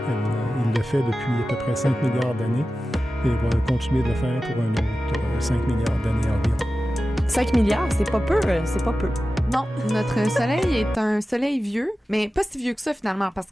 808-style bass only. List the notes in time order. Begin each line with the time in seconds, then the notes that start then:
2.94 C#2
3.52 C#2
4.77 C#2
5.87 C#2
6.45 C#2
6.82 B1
7.18 C#2
7.54 C#2
7.91 C#2
8.43 B1
9.38 B2
10.63 B1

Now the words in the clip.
Il le fait depuis à peu près 5 milliards d'années et va continuer de le faire pour un autre euh, 5 milliards d'années environ. 5 milliards, c'est pas peu, c'est pas peu. Non, notre soleil est un soleil vieux, mais pas si vieux que ça finalement, parce